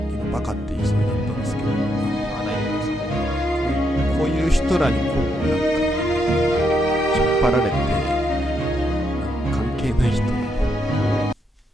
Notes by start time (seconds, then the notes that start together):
Already playing: C#2 D#3 G#3 C#4 D#4 G#4 D#5 F5
0.21 C#2 C#3 F3 G#3
0.50 C#2 F3 G#3 C#4
0.78 G#1 D#3 G#3 B3 D#4 B4 D#5 G#5, impact
1.36 G#1 C#4 G#4 B4 C#5
1.65 G#1 G#3 B4
1.93 G#1 B3 D#4 A#4 D#5
2.52 G#1 G#3 B4
2.80 G#1 D#4 A#4
3.09 C#2 C#3 F3 G#3 F4 G#4 C#5 F5
3.67 C#2 C#4 C#5
3.96 C#2 C#3 C#5
4.11 B3 B4
4.25 C#2 F3 C#4 B4 C#5
4.83 C#2 C#3 C#5
5.12 C#2 G#3 B4
5.39 D#1 D#2 D#3 A#3 D#4 A#4 D#5
5.98 D#2 D#4 F4 A#4 F5
6.27 D#2 D#3 A#4
6.55 D#2 G3 G4 G#4 G5
7.13 D#2 D#3 A#4
7.42 D#2 A#3 G#4
7.71 C#2 C#3 F3 G#3 F4 G#4 C#5 F5
8.28 C#2 C#4 D#4 C#5 D#5
8.58 C#2 C#3 C#5
8.87 C#2 F3 B4
9.00 C#4 C#5
9.15 B3 B4
9.30 A#3 A#4
9.43 C#2 C#3 G#3 G#4 C#5
9.59 F#3 F#4
9.72 C#2 G#3 G#4 B4
9.87 A#3 A#4
10.01 G#1 D#3 G#3 B3 D#4 B4 D#5 G#5
10.59 G#1 C#4 G#4 B4 C#5
10.89 G#1 G#3 B4
11.17 G#1 B3 D#4 A#4 D#5